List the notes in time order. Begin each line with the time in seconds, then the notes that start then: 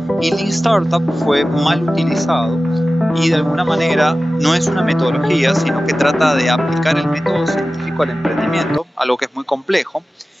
Already playing: E3 B3 B4
0.09 G3 B4
0.18 E3 B4, ride
0.32 G3 G4, snare
0.41 G4, ride
0.63 ride
0.86 ride
1.08 snare, ride
1.21 A3, snare, ride
1.30 E3, ride
1.43 snare
1.53 D3, ride
1.66 D3
1.75 ride
1.88 G3 E4
1.98 E3, ride
2.10 G3, snare
2.20 ride
2.43 ride
2.65 ride
2.87 ride
3.01 A3
3.10 E3, ride
3.32 D3, ride
3.45 D3
3.55 ride
3.67 G3 B4
3.77 E3 B4, ride
3.89 G3 B4, snare
3.99 B4, ride
4.22 ride
4.44 ride
4.67 snare, open hi-hat
4.80 A3
4.89 E3, ride
5.02 snare
5.11 D3, ride
5.23 D3 A4
5.34 ride
5.47 G3
5.56 E3, snare, ride
5.68 G3 G4, snare, ride
5.78 G4, ride
5.91 snare
6.01 B3, snare, ride
6.14 snare, ride
6.23 snare, ride
6.36 snare, ride
6.46 ride
6.58 E4, snare
6.68 E3 G4, ride
6.90 D3, ride
7.04 D3
7.13 ride
7.26 G3 B4
7.35 E3 B4, ride
7.48 G3 G4, snare
7.57 G4, ride
7.80 ride
8.02 ride
8.25 snare, ride
8.38 A3, snare, ride
8.47 E3, ride
8.60 snare
8.69 D3, ride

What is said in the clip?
Y Lean Startup fue mal utilizado y de alguna manera no es una metodología, sino que trata de aplicar el método científico al emprendimiento, algo que es muy complejo,